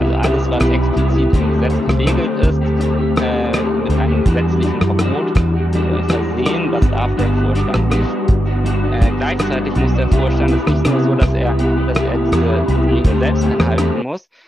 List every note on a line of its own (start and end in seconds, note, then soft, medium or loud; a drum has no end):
0.00 0.56 C2 medium
0.00 0.22 G4 medium
0.04 0.21 B3 soft
0.04 0.22 E4 soft
0.22 0.59 C3 medium
0.22 0.58 B3 medium
0.22 0.58 E4 medium
0.22 0.59 G4 medium
0.22 cross-stick medium
0.22 closed hi-hat medium
0.59 0.89 B1 medium
0.59 0.95 B3 medium
0.59 0.96 E4 medium
0.59 0.96 G4 medium
0.59 cross-stick medium
0.59 closed hi-hat medium
0.96 1.26 C2 medium
0.96 1.14 C3 medium
0.96 1.14 B3 medium
0.96 1.15 E4 medium
0.96 1.14 G4 medium
0.96 closed hi-hat medium
1.15 1.34 B3 soft
1.15 1.33 E4 soft
1.15 1.33 G4 medium
1.33 1.77 D2 loud
1.33 1.68 D3 medium
1.33 1.69 A3 medium
1.33 1.70 C4 medium
1.33 1.71 G4 medium
1.33 kick medium
1.33 closed hi-hat medium
1.69 2.05 D3 medium
1.69 2.05 A3 medium
1.69 2.05 C4 medium
1.69 2.06 G4 medium
1.69 closed hi-hat medium
1.87 2.17 C2 medium
1.87 cross-stick medium
2.06 2.61 D3 medium
2.06 2.61 A3 medium
2.06 2.60 C4 medium
2.06 2.60 G4 medium
2.06 cross-stick medium
2.06 closed hi-hat medium
2.43 3.85 D2 medium
2.43 kick medium
2.43 closed hi-hat soft
2.61 2.79 A3 soft
2.61 2.79 C4 soft
2.61 2.79 G4 medium
2.78 2.97 D3 medium
2.78 2.98 A3 medium
2.78 2.98 C4 medium
2.78 2.96 G4 medium
2.78 closed hi-hat medium
2.97 3.16 A3 soft
2.97 3.16 C4 soft
2.97 3.16 G4 soft
3.16 3.51 D3 medium
3.16 3.52 A3 medium
3.16 3.53 C4 medium
3.16 3.53 G4 medium
3.16 cross-stick medium
3.16 closed hi-hat soft
3.52 3.88 D3 medium
3.52 3.89 A3 medium
3.52 3.89 C4 medium
3.52 3.90 G4 medium
3.52 cross-stick medium
3.52 closed hi-hat medium
3.89 4.19 D2 medium
3.89 4.07 D3 medium
3.89 4.07 A3 medium
3.89 4.07 C4 medium
3.89 4.06 G4 medium
3.89 closed hi-hat medium
4.07 4.26 A3 soft
4.07 4.26 C4 soft
4.07 4.25 G4 medium
4.25 4.70 E2 loud
4.25 4.61 E3 medium
4.25 4.62 G3 medium
4.25 4.63 D4 medium
4.25 4.63 F#4 medium
4.25 kick medium
4.25 closed hi-hat medium
4.63 4.98 E3 medium
4.63 4.99 G3 medium
4.63 4.99 D4 medium
4.63 4.99 F#4 medium
4.63 closed hi-hat medium
4.81 5.10 F#2 medium
4.81 cross-stick medium
4.99 5.54 E3 medium
4.99 5.55 G3 medium
4.99 5.54 D4 medium
4.99 5.53 F#4 medium
4.99 cross-stick medium
4.99 closed hi-hat medium
5.35 6.46 E2 medium
5.35 kick medium
5.35 cross-stick medium
5.35 closed hi-hat medium
5.54 5.73 G3 medium
5.54 5.73 D4 soft
5.54 5.72 F#4 medium
5.73 5.91 E3 medium
5.73 5.91 G3 medium
5.73 5.91 D4 medium
5.73 5.89 F#4 medium
5.73 closed hi-hat medium
5.91 6.08 G3 soft
5.91 6.08 D4 medium
5.91 6.09 F#4 medium
6.08 6.44 E3 medium
6.08 6.45 G3 medium
6.08 6.45 D4 medium
6.08 6.45 F#4 medium
6.08 cross-stick medium
6.08 closed hi-hat soft
6.45 6.75 D2 medium
6.45 6.79 E3 medium
6.45 6.79 G3 medium
6.45 6.81 D4 medium
6.45 6.81 F#4 medium
6.45 cross-stick medium
6.45 closed hi-hat medium
6.80 7.11 G1 medium
6.80 6.99 G3 medium
6.80 7.00 B3 medium
6.80 6.98 D4 medium
6.80 6.97 F#4 medium
6.80 kick loud
6.80 closed hi-hat medium
6.98 7.16 B3 soft
6.98 7.17 D4 soft
6.98 7.18 F#4 medium
7.17 7.63 G1 medium
7.17 7.53 G3 medium
7.17 7.54 B3 medium
7.17 7.55 D4 medium
7.17 7.55 F#4 medium
7.17 closed hi-hat medium
7.54 7.88 G3 medium
7.54 7.89 B3 medium
7.54 7.90 D4 medium
7.54 7.90 F#4 medium
7.54 closed hi-hat medium
7.74 8.03 A1 medium
7.74 cross-stick medium
7.90 8.46 G3 medium
7.90 8.46 B3 medium
7.90 8.46 D4 medium
7.90 8.44 F#4 medium
7.90 cross-stick medium
7.90 closed hi-hat medium
8.28 9.71 G1 medium
8.28 kick medium
8.28 closed hi-hat medium
8.46 8.63 B3 soft
8.46 8.64 D4 medium
8.46 8.65 F#4 medium
8.63 8.83 G3 medium
8.63 8.83 B3 medium
8.63 8.82 D4 medium
8.63 8.81 F#4 medium
8.63 closed hi-hat medium
8.82 8.99 B3 soft
8.82 9.00 D4 soft
8.82 9.01 F#4 medium
9.00 9.37 G3 medium
9.00 9.38 B3 medium
9.00 9.38 D4 medium
9.00 9.38 F#4 medium
9.00 kick loud
9.00 closed hi-hat medium
9.38 9.74 G3 medium
9.38 9.75 B3 medium
9.38 9.75 D4 medium
9.38 9.76 F#4 medium
9.38 cross-stick medium
9.38 closed hi-hat medium
9.75 10.05 B1 medium
9.75 9.94 G3 medium
9.75 9.94 B3 medium
9.75 9.94 D4 medium
9.75 9.92 F#4 medium
9.75 closed hi-hat medium
9.93 10.10 B3 soft
9.93 10.12 D4 soft
9.93 10.12 F#4 soft
10.11 10.56 C2 loud
10.11 10.47 C3 medium
10.11 10.48 B3 medium
10.11 10.49 E4 medium
10.11 10.49 G4 medium
10.11 kick medium
10.11 closed hi-hat medium
10.48 10.83 C3 soft
10.48 10.84 B3 medium
10.48 10.85 E4 medium
10.48 10.85 G4 medium
10.48 closed hi-hat medium
10.67 10.82 D2 medium
10.67 cross-stick medium
10.85 11.40 C3 medium
10.85 11.15 C3 loud
10.85 11.40 B3 medium
10.85 11.41 E4 medium
10.85 11.40 G4 medium
10.85 cross-stick medium
10.85 closed hi-hat medium
11.21 12.28 C2 medium
11.21 kick medium
11.21 cross-stick medium
11.21 closed hi-hat soft
11.41 11.58 B3 soft
11.41 11.59 E4 medium
11.41 11.59 G4 medium
11.59 11.77 C3 medium
11.59 11.77 B3 medium
11.59 11.77 E4 medium
11.59 11.75 G4 medium
11.59 closed hi-hat medium
11.77 11.95 B3 soft
11.77 11.96 E4 medium
11.77 11.95 G4 medium
11.95 12.30 C3 medium
11.95 12.31 B3 medium
11.95 12.31 E4 medium
11.95 12.32 G4 medium
11.95 cross-stick loud
11.95 closed hi-hat soft
12.31 12.61 E2 medium
12.31 12.66 C3 medium
12.31 12.67 B3 medium
12.31 12.68 E4 medium
12.31 12.68 G4 medium
12.31 cross-stick medium
12.31 closed hi-hat medium
12.67 12.98 C2 medium
12.67 12.86 C3 medium
12.67 12.87 B3 medium
12.67 12.87 E4 medium
12.67 12.86 G4 medium
12.67 closed hi-hat soft
12.87 13.05 B3 soft
12.87 13.04 E4 medium
12.87 13.05 G4 medium
13.04 13.49 D2 loud
13.04 13.39 D3 medium
13.04 13.40 A3 medium
13.04 13.41 C4 medium
13.04 13.42 G4 medium
13.04 kick medium
13.04 closed hi-hat medium
13.41 13.76 D3 medium
13.41 13.76 A3 medium
13.41 13.77 C4 medium
13.41 13.77 G4 medium
13.41 closed hi-hat medium
13.59 13.89 E2 medium
13.59 cross-stick medium
13.77 14.02 D3 medium
13.77 14.02 A3 medium
13.77 14.02 C4 medium
13.77 14.02 G4 medium
13.77 cross-stick medium
13.77 closed hi-hat medium